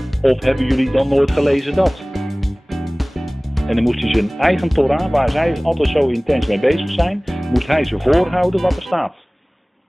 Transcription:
0.00 muted clean electric guitar stroke, closed hi-hat
0.13 G#1, muted clean electric guitar stroke, kick, closed hi-hat
0.27 muted clean electric guitar stroke, closed hi-hat
0.42 G1 D4 G#4 B4, closed hi-hat
0.56 D4 G#4 B4, closed hi-hat
0.69 muted clean electric guitar stroke, kick, snare, clap
0.86 G#1 D4 G#4 B4, closed hi-hat
0.99 B1, muted clean electric guitar stroke, open hi-hat
1.14 D#2, muted clean electric guitar stroke, closed hi-hat
1.28 E2 G3 D4 F#4, kick, crash
1.43 muted clean electric guitar stroke, closed hi-hat
1.55 muted clean electric guitar stroke, closed hi-hat
1.71 E2 G3 D4 F#4, closed hi-hat
1.85 muted clean electric guitar stroke, kick, snare, clap
2.00 G3 D4 F#4, closed hi-hat
2.13 G2 G3 D4 F#4, closed hi-hat
2.28 muted clean electric guitar stroke, closed hi-hat
2.42 muted clean electric guitar stroke, kick, closed hi-hat
2.56 muted clean electric guitar stroke
2.69 E2 G3 D4 F#4, closed hi-hat
2.87 muted clean electric guitar stroke, closed hi-hat
3.00 muted clean electric guitar stroke, kick, snare, clap
3.16 E2 G3 D4 F#4
3.28 C2, muted clean electric guitar stroke, closed hi-hat
3.44 C#2, muted clean electric guitar stroke, closed hi-hat
3.57 D2 A3 D4 F#4, kick, closed hi-hat
3.72 muted clean electric guitar stroke, closed hi-hat
3.86 D2, muted clean electric guitar stroke, closed hi-hat
4.02 A3 D4 F#4, closed hi-hat
4.14 kick, snare, clap
4.29 A3 D4 F#4, closed hi-hat
4.43 E2 A3 D4 F#4, closed hi-hat
4.58 muted clean electric guitar stroke, snare, closed hi-hat
4.71 D2, muted clean electric guitar stroke, kick, closed hi-hat
4.86 A3 D4 F#4
4.98 A1 A3 D4 F#4, closed hi-hat
5.14 muted clean electric guitar stroke, closed hi-hat
5.28 B1, muted clean electric guitar stroke, kick, snare, clap
5.43 A3 D4 F#4
5.56 D#2, muted clean electric guitar stroke, closed hi-hat
5.72 muted clean electric guitar stroke, closed hi-hat
5.83 E2 G3 D4 F#4, kick, closed hi-hat
5.99 muted clean electric guitar stroke, closed hi-hat
6.13 muted clean electric guitar stroke, closed hi-hat
6.28 E2 G3 D4 F#4, closed hi-hat
6.42 muted clean electric guitar stroke, kick, snare, clap
6.56 G3 D4 F#4
6.69 G2 G3 D4 F#4, closed hi-hat
6.85 muted clean electric guitar stroke, snare, closed hi-hat
6.99 muted clean electric guitar stroke, kick, closed hi-hat
7.14 muted clean electric guitar stroke
7.28 E2 G3 D4 F#4, closed hi-hat
7.43 G3 D4 F#4, closed hi-hat
7.56 muted clean electric guitar stroke, kick, snare, clap
7.70 E2 G3 D4 F#4, closed hi-hat
7.84 G1, muted clean electric guitar stroke, closed hi-hat
7.99 G#1, muted clean electric guitar stroke, closed hi-hat
8.13 A1 C4 G4 B4, kick, closed hi-hat
8.29 muted clean electric guitar stroke
8.41 A1, muted clean electric guitar stroke, closed hi-hat
8.57 C4 G4 B4, closed hi-hat
8.71 kick, snare, clap
8.86 C4 G4 B4, closed hi-hat

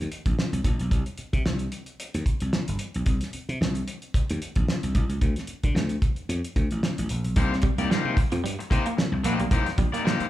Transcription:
0.00 closed hi-hat
0.12 closed hi-hat
0.26 A#1, kick, closed hi-hat
0.39 snare
0.53 C2, closed hi-hat
0.64 A#1, kick, closed hi-hat
0.80 B1, closed hi-hat
0.91 C2, kick, closed hi-hat
1.06 closed hi-hat
1.18 muted slap bass stroke, closed hi-hat
1.33 C3, kick, closed hi-hat
1.46 C2, snare
1.59 closed hi-hat
1.72 closed hi-hat
1.86 closed hi-hat
2.00 closed hi-hat
2.14 D#2, closed hi-hat
2.26 kick, closed hi-hat
2.40 C2, closed hi-hat
2.53 snare
2.68 G1, closed hi-hat
2.79 closed hi-hat
2.94 B1, closed hi-hat
3.06 C2, kick, closed hi-hat
3.21 snare, closed hi-hat
3.33 muted slap bass stroke, closed hi-hat
3.49 C3, closed hi-hat
3.61 C2, snare
3.75 closed hi-hat
3.88 closed hi-hat
4.02 closed hi-hat
4.14 kick, closed hi-hat
4.30 D#2, closed hi-hat
4.42 closed hi-hat
4.56 A#1, kick, closed hi-hat
4.68 snare
4.83 C2, closed hi-hat
4.95 C2, kick, closed hi-hat
5.09 C#2, closed hi-hat
5.21 D2, kick, closed hi-hat
5.36 snare, closed hi-hat
5.47 muted slap bass stroke, closed hi-hat
5.63 D3, kick, closed hi-hat
5.75 D2, snare
5.89 closed hi-hat
6.02 kick, closed hi-hat
6.16 closed hi-hat
6.29 F2, closed hi-hat
6.45 closed hi-hat
6.56 D2, kick, closed hi-hat
6.71 A1, closed hi-hat
6.83 snare
6.98 A1, closed hi-hat
7.09 A#1, closed hi-hat
7.24 B1, closed hi-hat
7.36 C2 A#3 D#4 G4 C5, kick, closed hi-hat
7.52 muted clean electric guitar stroke, snare
7.62 G3, muted clean electric guitar stroke, kick, closed hi-hat
7.78 C2 A#3 D#4 G4 D5, closed hi-hat
7.90 G3 A#3 D#4 G4 C5, snare
8.05 C3
8.17 muted clean electric guitar stroke, kick, closed hi-hat
8.32 F2 F3, muted clean electric guitar stroke, closed hi-hat
8.44 G2 G3, closed hi-hat
8.59 muted clean electric guitar stroke, closed hi-hat
8.70 C3 A#3 D#4 G4 C5, kick, closed hi-hat
8.86 A#3, muted clean electric guitar stroke, closed hi-hat
8.97 muted clean electric guitar stroke, snare
9.12 C2, muted clean electric guitar stroke
9.24 A#1 A#3 D#4 G4 C5, closed hi-hat
9.39 B1 G3, muted clean electric guitar stroke, closed hi-hat
9.51 C2 A#3 D#4 G4 C5, kick, closed hi-hat
9.66 muted clean electric guitar stroke, snare, closed hi-hat
9.78 A#1 G3, muted clean electric guitar stroke, kick, closed hi-hat
9.92 A#3 D#4 G4 D5, closed hi-hat
10.04 G3 A#3 D#4 G4 C5, snare
10.20 muted slap bass stroke, closed hi-hat

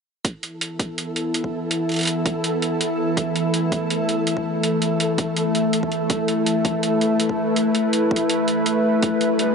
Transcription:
0.24 E3 B3 E4 A4, kick, closed hi-hat
0.43 closed hi-hat
0.61 closed hi-hat
0.79 kick, closed hi-hat
0.98 closed hi-hat
1.16 closed hi-hat
1.34 closed hi-hat
1.44 kick
1.71 closed hi-hat
1.89 closed hi-hat
1.92 closed hi-hat
1.94 closed hi-hat
1.96 closed hi-hat
1.99 closed hi-hat
2.01 closed hi-hat
2.03 closed hi-hat
2.05 closed hi-hat
2.07 closed hi-hat
2.26 kick, closed hi-hat
2.44 closed hi-hat
2.62 closed hi-hat
2.81 closed hi-hat
3.17 A3, kick, closed hi-hat
3.36 closed hi-hat
3.54 closed hi-hat
3.72 kick, closed hi-hat
3.90 closed hi-hat
4.09 closed hi-hat
4.27 closed hi-hat
4.37 kick
4.63 closed hi-hat
4.82 closed hi-hat
5.00 closed hi-hat
5.18 kick, closed hi-hat
5.37 closed hi-hat
5.55 closed hi-hat
5.73 closed hi-hat
5.83 kick
5.92 closed hi-hat
6.10 E4 B4, kick, closed hi-hat
6.28 closed hi-hat
6.46 closed hi-hat
6.65 kick, closed hi-hat
6.83 closed hi-hat
7.01 closed hi-hat
7.20 closed hi-hat
7.29 kick
7.56 closed hi-hat
7.75 closed hi-hat
7.93 closed hi-hat
8.11 kick
8.16 closed hi-hat
8.30 closed hi-hat
8.48 closed hi-hat
8.66 closed hi-hat
9.02 D4, kick, closed hi-hat, riser
9.21 closed hi-hat
9.39 closed hi-hat

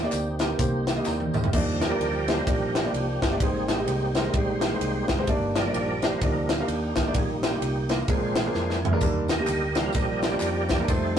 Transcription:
Already playing: D#3 A#3 C4 D#4 G4
0.03 A#3 D#4 G4 D5
0.12 D2, clap, closed hi-hat, tambourine
0.39 A#3 D#4 G4 A#4, snare, closed hi-hat, tambourine
0.59 C2 A#3 D#4 G4 C5, kick, closed hi-hat, tambourine
0.87 snare, closed hi-hat, tambourine
0.96 A#3 D#4 G4 D#5
1.05 D#2 D5 A#5, snare, clap, tambourine
1.20 high tom
1.34 D2 G4 D#5, mid tom, tambourine
1.44 floor tom
1.53 D#2 D#3 F3 G3 A#3 D4 D#4 G4 D5, kick, crash
1.80 G4 A#4 D5, snare, ride
1.90 A#3 D4 D#4 G4 A#4
2.00 D2, ride
2.28 A#3 D4 D#4 G4 C5 D5, snare, ride
2.46 A#1 A#3 D4 D#4 G4 A#4 D5, kick, ride
2.75 snare, ride
2.84 A#3 D4 D#4 G4 D5
2.93 C2 A#3 D4 G4, ride
3.22 G1, kick, snare, ride
3.31 A#3 D4 D#4 G4 D5
3.40 G#1 G#2 G3 G#3 A#3 C4 D#4 G4 G#4 C5, kick, ride
3.68 C4 D#4 G4, snare, ride
3.78 G#3 C4 D#4 G4 D#5
3.87 C2, ride
4.15 G#3 C4 D#4 G4 A#4 C5, snare, ride
4.34 A#1 G#3 C4 D#4 G4 C5 D5, kick, ride
4.61 snare, ride
4.72 G#3 C4 D#4 G4 C5
4.81 C2, ride
5.08 F#1, kick, snare, ride
5.18 G#3 C4 D#4 G4 C5
5.27 G1 G2 A#3 D4 D#4 G4 D5, kick, ride
5.56 F3 G3 D4 A#4 D5, snare, ride
5.66 A#3 D4 D#4 G4 D5
5.74 A#1, ride
6.02 A#3 D4 D#4 G4 C5 D5, snare, ride
6.21 D2 A#3 D4 D#4 G4 A#4 D5, kick, ride
6.49 F3 G3 D4, snare, ride
6.59 A#3 D4 D#4 G4 F5
6.68 D#2 A#3 D4 G4, ride
6.96 A1, kick, snare, ride
7.07 A#3 D4 D#4 G4 D5
7.14 A#1 A#2 G3 A#3 D#4 G4 G#4, kick, ride
7.42 A#3 D#4 G4, snare, ride
7.53 A#3 D#4 F4
7.61 C2, ride
7.89 A#3 D#4 F4 A#4, snare, ride
8.06 A#1 A#2 G#3 A#3 C4 D4 F4 G#4 A#4 C5, kick, ride
8.36 snare, ride
8.46 G#3 A#3 D4 F4 A#4
8.54 F2, snare
8.70 snare
8.85 floor tom
8.92 G#3 A#3 D4 F4 A#4
9.01 D#2 D#3 G3 A#3 D4 D#4 A#4, kick, tambourine, splash
9.28 G4 A#4 D#5, snare, ride, tambourine
9.38 G3 A#3 D4 D#4 G4
9.47 D2, clap, ride, tambourine
9.75 F3 G3 A#3 D4 D#4 A#4 F5, snare, ride, tambourine
9.92 A#1 G3 A#3 D4 D#4 G4 A#4 D#5, kick, ride, tambourine
10.22 G4 A#4 D5, snare, ride, tambourine
10.32 G3 A#3 D4 D#4 F4
10.40 F2, clap, ride, tambourine
10.69 kick, snare, ride, tambourine
10.79 G3 A#3 D4 D#4 A#4
10.88 F2 G3 A3 C4 D#4 F4 A4 C5, kick, ride, tambourine

